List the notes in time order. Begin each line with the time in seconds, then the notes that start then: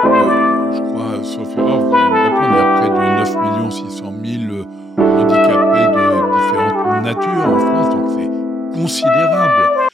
0.03 A3 C4 E4 G4 C5 D5
0.24 D5
1.57 A3 C4 E4 G4 C5
1.92 B4
2.11 A4
2.32 G4
2.49 G3 D4 E4 B4 F#5
2.92 F#4
3.34 E4
4.97 G3 D4 E4 F#4 A4
5.30 E5
5.50 D5
5.62 E5
5.93 D5
6.13 C5
6.22 B4
6.55 A4
6.75 G4
6.84 F#4
7.16 G4
7.36 F#4
7.44 A3 C4 E4 G4 B4
9.03 E5
9.33 D5
9.76 C5